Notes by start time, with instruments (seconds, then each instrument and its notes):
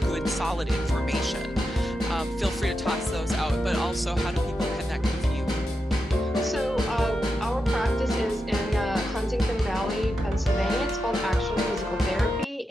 Already playing: tonewheel organ C4
0.00 sub bass D#1, tonewheel organ D#3 G3 G4, upright piano D#3 G3 C4 D#4 C5, alto saxophone A#4, kick, closed hi-hat
0.25 sub bass G1, snare, closed hi-hat
0.44 sub bass A1, closed hi-hat
0.68 sub bass A#1, alto saxophone A#4, kick, snare, closed hi-hat
0.87 sub bass C2, upright piano C3 G3 C4 E4 A#4, tonewheel organ E3 A#3 G4, alto saxophone C5, kick, closed hi-hat
1.12 upright piano G3 C4 E4 A#4, snare, closed hi-hat
1.32 sub bass E1, closed hi-hat
1.56 alto saxophone C5, kick, snare, closed hi-hat
1.74 sub bass F1, tonewheel organ F3 C4 A#4, upright piano A#3 C4 F4 C5, kick, closed hi-hat
2.00 sub bass A1, snare, closed hi-hat
2.19 sub bass G1, closed hi-hat
2.43 kick, snare, closed hi-hat
2.61 sub bass F1, tonewheel organ A3 A4, upright piano A3 C4 F4 C5, kick, closed hi-hat
2.85 upright piano A3 C4 F4 D#5, snare, closed hi-hat
3.05 sub bass A1, alto saxophone A4, kick, closed hi-hat
3.30 kick, snare, closed hi-hat
3.48 sub bass A#1, upright piano A#2 A#3 D4 F4 D5, tonewheel organ D3 A#3 F4, alto saxophone A#4, kick, closed hi-hat
3.73 sub bass D2, snare, closed hi-hat
3.92 sub bass A1, closed hi-hat
4.17 alto saxophone A#4, kick, snare, closed hi-hat
4.34 sub bass G1, upright piano G2 G3 D4 F4 B4, tonewheel organ G3 B3, alto saxophone G4, kick, closed hi-hat
4.60 upright piano G3 D4 F4 A4, snare, closed hi-hat
4.66 upright piano B4
4.80 sub bass B1, closed hi-hat
5.01 alto saxophone C5, kick, snare, closed hi-hat
5.22 sub bass C2, upright piano C3 G3 C4 D#4 C5, tonewheel organ D#3 G3 C4 G4, kick, closed hi-hat
5.47 sub bass A#1, snare, closed hi-hat
5.66 sub bass C2, closed hi-hat
5.91 kick, snare, closed hi-hat
6.11 sub bass D2, tonewheel organ D3 A3 F#4, upright piano D3 A3 D4 F#4 C5, kick, closed hi-hat
6.34 upright piano A3 D4 F#4 D5, snare, closed hi-hat
6.55 sub bass F#1, alto saxophone A4, closed hi-hat
6.78 kick, snare, closed hi-hat
6.97 sub bass G1, upright piano G2 A#3 D4 G4 D5, tonewheel organ D3 G3 A#3 G4, alto saxophone A#4, kick, closed hi-hat
7.21 sub bass A1, snare, closed hi-hat
7.42 sub bass A#1, closed hi-hat
7.66 alto saxophone A#4, kick, snare, closed hi-hat
7.84 sub bass C2, upright piano C3 A#3 E4 G4 C5, tonewheel organ E3 C4 G4, kick, closed hi-hat
8.09 upright piano A#3 E4 G4 C5, snare, closed hi-hat
8.29 sub bass E1, closed hi-hat
8.52 alto saxophone C5, kick, snare, closed hi-hat
8.71 sub bass F1, tonewheel organ F3 A3 A4, upright piano A3 C4 F4 C5, alto saxophone C5, kick, closed hi-hat
8.95 sub bass G1, snare, closed hi-hat
9.08 alto saxophone A4
9.15 sub bass A1, alto saxophone G4, closed hi-hat
9.40 alto saxophone A4, kick, snare, closed hi-hat
9.59 sub bass G1, kick, snare
9.74 snare
9.82 sub bass F1, upright piano A3 C4 F4 C5
9.88 snare
10.03 sub bass A1, kick, mid tom
10.18 floor tom
10.32 floor tom
10.46 sub bass A#1, upright piano A#2 D4 F4 A4 D5, saxophone section A3 D4 F4, tonewheel organ F4 D5 F5, kick, crash
10.70 sub bass G1, snare, ride
10.89 sub bass F1, ride
11.12 saxophone section A4, snare, ride
11.33 sub bass D1, saxophone section D4 F4 A#4, kick, ride
11.56 upright piano A3 D4 F4 A4, snare, ride
11.77 sub bass F1, saxophone section F4 A4 C5, ride
12.00 kick, snare, ride
12.18 sub bass F1, upright piano A#3 D#4 F4 C5, saxophone section D#4 A#4, tonewheel organ A#4 C5 F5 C6, kick, ride